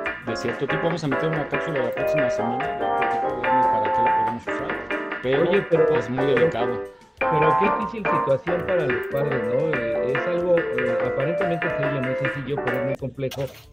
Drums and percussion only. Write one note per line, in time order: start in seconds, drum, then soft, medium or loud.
0.06 high bongo medium
0.06 high conga soft
0.06 high timbale medium
0.06 claves medium
0.06 maracas medium
0.27 high bongo soft
0.27 high conga soft
0.27 maracas soft
0.48 high bongo medium
0.48 high conga medium
0.48 high timbale medium
0.48 low timbale medium
0.48 maracas medium
0.69 high conga soft
0.69 low conga medium
0.69 high timbale medium
0.69 claves medium
0.69 maracas soft
0.90 high bongo medium
0.90 high conga soft
0.90 low conga medium
0.90 maracas medium
1.11 high bongo medium
1.11 high conga soft
1.11 high timbale medium
1.11 maracas soft
1.32 high conga medium
1.32 high timbale medium
1.32 low timbale medium
1.32 maracas medium
1.54 low bongo loud
1.54 high conga soft
1.54 high timbale medium
1.54 claves medium
1.54 maracas soft
1.74 high bongo medium
1.74 high conga soft
1.74 high timbale medium
1.74 maracas medium
1.96 high bongo soft
1.96 high conga soft
1.96 high timbale medium
1.96 maracas soft
2.17 high bongo medium
2.17 high conga medium
2.17 high timbale medium
2.17 low timbale medium
2.17 claves medium
2.17 maracas medium
2.39 high bongo soft
2.39 high conga soft
2.39 maracas soft
2.60 high bongo medium
2.60 high conga soft
2.60 high timbale medium
2.60 maracas medium
2.81 high conga soft
2.81 maracas soft
3.02 high bongo medium
3.02 low bongo medium
3.02 high conga medium
3.02 high timbale medium
3.02 low timbale medium
3.02 claves medium
3.02 maracas medium
3.22 high bongo soft
3.22 maracas soft
3.43 high bongo medium
3.43 high conga soft
3.43 high timbale medium
3.43 claves medium
3.43 maracas medium
3.64 high bongo soft
3.64 high conga soft
3.64 maracas soft
3.85 high bongo medium
3.85 high conga medium
3.85 high timbale medium
3.85 low timbale medium
3.85 maracas medium
4.06 high conga soft
4.06 low conga medium
4.06 high timbale medium
4.06 claves medium
4.06 maracas soft
4.26 high bongo medium
4.26 high conga soft
4.26 maracas medium
4.48 high bongo soft
4.48 high timbale medium
4.48 maracas soft
4.68 high bongo medium
4.68 low bongo medium
4.68 high conga medium
4.68 high timbale medium
4.68 low timbale medium
4.68 maracas medium
4.89 high bongo soft
4.89 high conga soft
4.89 high timbale medium
4.89 claves medium
4.89 maracas soft
5.10 high bongo medium
5.10 high conga soft
5.10 high timbale medium
5.10 maracas medium
5.32 high bongo soft
5.32 high conga soft
5.32 high timbale medium
5.32 maracas soft
5.52 high bongo medium
5.52 high conga medium
5.52 high timbale medium
5.52 low timbale medium
5.52 claves medium
5.52 maracas medium
5.74 high bongo soft
5.74 high conga soft
5.74 maracas soft
5.95 high bongo medium
5.95 high conga soft
5.95 high timbale medium
5.95 maracas medium
6.17 high conga soft
6.17 maracas soft
6.37 high bongo medium
6.37 low bongo medium
6.37 high conga medium
6.37 high timbale medium
6.37 low timbale medium
6.37 claves medium
6.37 maracas medium
6.58 high bongo soft
6.58 maracas soft
7.21 low bongo loud
7.21 high conga medium
7.21 high timbale medium
7.21 claves loud
7.21 maracas medium
7.42 low bongo medium
7.42 high conga loud
7.42 high timbale loud
7.42 claves medium
7.42 maracas medium
7.63 low bongo loud
7.63 high conga medium
7.63 high timbale medium
7.63 claves medium
7.63 maracas loud
8.05 low bongo medium
8.05 high conga medium
8.05 high timbale loud
8.05 claves medium
8.05 maracas medium
8.47 high bongo medium
8.47 high conga soft
8.47 high timbale medium
8.47 maracas medium
8.68 high bongo soft
8.68 high conga soft
8.68 high timbale medium
8.68 maracas soft
8.89 high bongo medium
8.89 high conga medium
8.89 high timbale medium
8.89 claves medium
8.89 maracas medium
9.10 high bongo soft
9.10 high conga soft
9.10 maracas soft
9.31 high bongo medium
9.31 high conga soft
9.31 high timbale medium
9.31 maracas medium
9.53 high bongo soft
9.53 high conga soft
9.53 maracas soft
9.73 high bongo medium
9.73 low bongo medium
9.73 high conga medium
9.73 high timbale medium
9.73 claves medium
9.73 maracas medium
9.95 maracas soft
10.15 high bongo medium
10.15 high conga soft
10.15 high timbale medium
10.15 claves medium
10.15 maracas medium
10.36 high bongo soft
10.36 high conga soft
10.36 maracas soft
10.57 high bongo medium
10.57 high conga medium
10.57 high timbale medium
10.57 maracas medium
10.78 high bongo soft
10.78 low conga medium
10.78 high timbale medium
10.78 claves medium
10.78 maracas soft
10.99 high bongo medium
10.99 high conga soft
10.99 maracas medium
11.20 high bongo soft
11.20 high conga soft
11.20 high timbale medium
11.20 maracas soft
11.41 high bongo medium
11.41 low bongo medium
11.41 high conga medium
11.41 high timbale medium
11.41 maracas medium
11.62 high conga medium
11.62 high timbale medium
11.62 claves medium
11.62 maracas soft
11.83 high bongo medium
11.83 high conga soft
11.83 high timbale medium
11.83 maracas medium
12.04 high bongo soft
12.04 high conga soft
12.04 high timbale medium
12.04 maracas soft
12.25 high bongo medium
12.25 high conga medium
12.25 high timbale medium
12.25 claves medium
12.25 maracas medium
12.46 high bongo soft
12.46 high conga soft
12.46 maracas soft
12.67 high bongo medium
12.67 high conga soft
12.67 high timbale medium
12.67 maracas medium
12.88 high bongo soft
12.88 high conga soft
12.88 maracas soft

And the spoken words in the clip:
de cierto tipo. Vamos a meter una cápsula la próxima semana de qué tipo de arma y para qué la podemos usar, pero, Oye, pero- es muy pero- delicado. Pero qué difícil situación para los padres, ¿no? Eh, es algo, eh, aparentemente se oye muy sencillo, pero es muy complejo